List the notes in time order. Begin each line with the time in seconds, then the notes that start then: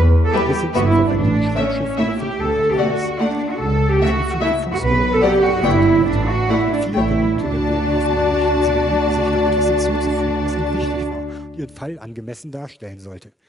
Already playing: E2
0.25 A4
0.33 G3 G4 B4 E5
0.55 G4
0.73 G1 B3 F#4 B4 E5
0.86 E4
1.07 D4
1.15 A1 D4
1.56 A3 C#4 E5
1.97 A3 E4 E5
2.19 G4
2.39 D2 A4
2.71 G4
2.78 A3 F#4 D5 F#5
3.19 A3 D4 D5 F#5
3.51 F#4
3.61 C#2 A4
3.92 G4
4.01 A3 F#4 E5
4.41 A3 E4 E5
4.72 F#4
4.82 B1 B4
5.12 A4
5.21 F#3 G4 D5 F#5
5.43 F#4
5.62 G1 B3 E4 D5 G5
6.04 A1 D4
6.27 F#4
6.48 A3 E4 D5 F#5
6.73 D4
6.94 A1 A3 E4 C#5 G5
7.44 D2 D4 F#4 D5 A5